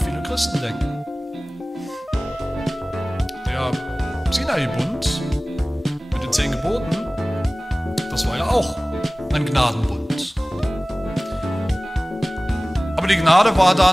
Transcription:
0.00 D2 F3 C4 D4 E4 F4 C5 F5, kick, closed hi-hat
0.27 D2, muted clean electric guitar stroke, closed hi-hat
0.42 F3 C4 F4
0.54 D4 F4 C5 F5, snare, closed hi-hat
0.69 D2 F3 C4 E4
0.80 D3 F3 C4 E4, kick, closed hi-hat
0.95 muted clean electric guitar stroke
1.07 D4 F4 C5 F5, muted clean electric guitar stroke
1.22 muted clean electric guitar stroke
1.33 F3 C4 E4
1.48 F3 C4 E4
1.60 D4 F4 C5 G5, muted clean electric guitar stroke
1.75 F3 C4 E4
1.87 C5, muted clean electric guitar stroke
2.02 muted clean electric guitar stroke
2.08 D#5
2.13 F#1 A3 C#4 E4 F#4 G#4 A4 E5, kick, crash
2.28 muted clean electric guitar stroke
2.39 F#1 C#4 F#4 G#4 A4 E5, muted clean electric guitar stroke, closed hi-hat
2.54 E3 A3 C#4 E4 A4
2.66 C#4 F#4 G#4 A4 E5, snare, closed hi-hat
2.81 F#1, muted clean electric guitar stroke
2.93 F#2 E3 A3 C#4 E4 F#4 G#4 A4 E5, closed hi-hat
3.08 A3 E4 G#4
3.20 F#5, kick, closed hi-hat
3.34 A3 E4 G#4
3.46 E2, muted clean electric guitar stroke, kick, closed hi-hat
3.60 C#4 F#4 G#4 A4 E5, muted clean electric guitar stroke
3.73 F#5, snare, closed hi-hat
3.87 A1, muted clean electric guitar stroke
3.99 E2 A3 E4 G#4, kick, open hi-hat
4.14 D#2, muted clean electric guitar stroke
4.25 D2 F3 C4 E4 E5, kick, closed hi-hat
4.40 muted clean electric guitar stroke
4.52 D2, muted clean electric guitar stroke, closed hi-hat
4.66 F3 C4 E4 A4
4.79 snare, closed hi-hat
4.93 D2 C4 E4 F4 A4 D5, muted clean electric guitar stroke
5.05 D3 F3 C4 E4 A4, kick, closed hi-hat
5.20 F3 C4 E4 F4 A4 D5
5.31 muted clean electric guitar stroke, kick, closed hi-hat
5.46 F3 C4 E4
5.58 D2, muted clean electric guitar stroke, kick, closed hi-hat
5.73 muted clean electric guitar stroke
5.85 D3, muted clean electric guitar stroke, snare, closed hi-hat
6.00 F3 C4 E4
6.11 D2 F3 C4 E4 C5, kick, open hi-hat
6.26 G1 C4 E4 F4 A4 D5, muted clean electric guitar stroke
6.33 D#5
6.38 F#1 A3 E4 F#4 G#4 C#5 E5, kick, closed hi-hat
6.53 muted clean electric guitar stroke
6.64 F#1 A3 E4 F#4 G#4 C#5, muted clean electric guitar stroke, closed hi-hat
6.79 E3 A3 C#4 E4 A4
6.91 A3 E4 F#4 G#4 C#5 E5, snare, closed hi-hat
7.06 F#1, muted clean electric guitar stroke
7.17 F#2 E3 A3 C#4 E4 F#4 G#4 A4 C#5, closed hi-hat
7.32 A3 E4 G#4
7.45 F#5, kick, closed hi-hat
7.59 A3 E4 G#4
7.71 E2, muted clean electric guitar stroke, kick, closed hi-hat
7.85 A3 E4 F#4 G#4 C#5, muted clean electric guitar stroke
7.98 F#5, snare, closed hi-hat
8.12 A1, muted clean electric guitar stroke
8.24 E2 A3 E4 G#4, kick, open hi-hat
8.39 D#2, muted clean electric guitar stroke
8.51 D2 F3 C4 E4 E5, kick, closed hi-hat
8.66 muted clean electric guitar stroke
8.77 D2, muted clean electric guitar stroke, closed hi-hat
8.92 F3 C4 E4 A4
9.04 snare, closed hi-hat
9.18 D2 C4 E4 F4 A4 D5, muted clean electric guitar stroke
9.30 D3 F3 C4 E4 A4, kick, closed hi-hat
9.45 F3 C4 E4 F4 A4 D5
9.57 muted clean electric guitar stroke, kick, closed hi-hat
9.71 F3 C4 E4
9.83 D2, muted clean electric guitar stroke, kick, closed hi-hat
9.98 muted clean electric guitar stroke
10.10 D3 F3 C4 E4, snare, closed hi-hat
10.24 muted clean electric guitar stroke
10.36 D2 C5, muted clean electric guitar stroke, kick, open hi-hat
10.51 G1 F3 C4 E4 F4 A4 D5
10.58 D#5
10.62 F#1 A3 E4 F#4 G#4 C#5 E5, kick, closed hi-hat
10.78 muted clean electric guitar stroke
10.89 F#1 A3 E4 F#4 G#4 C#5, muted clean electric guitar stroke, closed hi-hat
11.04 E3 A3 C#4 E4 A4
11.16 A3 E4 F#4 G#4 C#5 E5, snare, closed hi-hat
11.31 F#1, muted clean electric guitar stroke
11.42 F#2 E3 A3 C#4 E4 F#4 G#4 A4 C#5, closed hi-hat
11.57 A3 E4 G#4
11.69 F#5, muted clean electric guitar stroke, kick, closed hi-hat
11.84 A3 E4 G#4
11.95 E2, muted clean electric guitar stroke, kick, closed hi-hat
12.10 A3 E4 F#4 G#4 C#5, muted clean electric guitar stroke
12.22 F#5, snare, closed hi-hat
12.37 A1, muted clean electric guitar stroke
12.48 E2 A3 E4 G#4, kick, open hi-hat
12.63 D#2, muted clean electric guitar stroke
12.75 D2 F3 C4 E4 E5, kick, closed hi-hat
12.90 muted clean electric guitar stroke
13.01 D2, muted clean electric guitar stroke, closed hi-hat
13.16 F3 C4 E4 A4
13.28 muted clean electric guitar stroke, snare, closed hi-hat
13.43 D2 C4 E4 F4 A4 D5, muted clean electric guitar stroke
13.54 D3 F3 A3 C4 E4 F4 C5, kick, closed hi-hat
13.70 F3 C4 E4 F4 A4 D5
13.82 kick, closed hi-hat

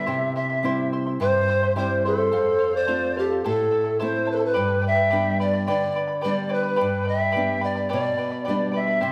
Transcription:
Already playing: E5
0.06 C3 E4 G4 C5 E5 C6
0.35 E4 C5 E5 C6
0.50 E4 E5 C6
0.63 G3 C4 E4 G4 C5 E5 C6
0.92 E4 C5 E5 C6
1.06 E4 E5 C6
1.20 G2 E4 G4 C5 E5 C6
1.49 E4 C5 E5 C6
1.63 E4 E5 C6
1.76 G3 C4 E4 G4 C5 E5 C6
2.05 E4 A4 C5 E5 C6
2.18 E4 E5 C6
2.32 F2 A4 C5 F5
2.58 A4 C5 F5
2.73 C5 D5 F5
2.87 A3 C4 F4 A4 C5 F5
3.16 G4 A4 C5 F5
3.30 C5 F5
3.44 A2 E4 A4 C5 E5 A5
3.71 E4 A4 E5 A5
3.84 E4 A4 A5
3.99 A3 C4 E4 A4 C5 E5 A5
4.25 E4 A4 E5 A5
4.31 B4
4.35 A4 C5
4.39 E4 A4 A5
4.45 B4
4.54 G2 G4 B4 D5 G5 B5
4.82 B4 D5 G5 B5
4.87 E5 G5
4.96 B4 D5 B5
5.10 G3 B3 D4 G4 B4 D5 G5 B5
5.39 B4 D5 G5 B5
5.53 B4 D5 B5
5.67 D3 G4 B4 D5 G5 B5
5.95 B4 D5 G5 B5
6.08 B4 D5 B5
6.21 G3 B3 G4 B4 D5 G5 B5
6.26 D4 D5
6.49 B4 D5 G5 B5
6.53 B4
6.63 B4 D5 B5
6.76 G4 B4 D5 G5 B5
6.81 G2
7.04 B4 D5 D#5 G5 B5
7.11 G5
7.18 B4 D5 E5 B5
7.32 G4 B4 D5 G5 B5
7.36 G3 B3 D4
7.60 B4 D5 G5 B5
7.65 D5
7.75 B4 D5 B5
7.89 G4 B4 D5 G5 B5
7.93 B2 D5
8.17 B4 D5 G5 B5
8.31 B4 D5 B5
8.44 G3 G4 B4 D5 G5 B5
8.49 B3 D4 D5
8.72 B4 D5 E5 G5 B5
8.77 E5
8.86 B4 D5 B5
9.01 C3 E4 G4 C5 E5 C6

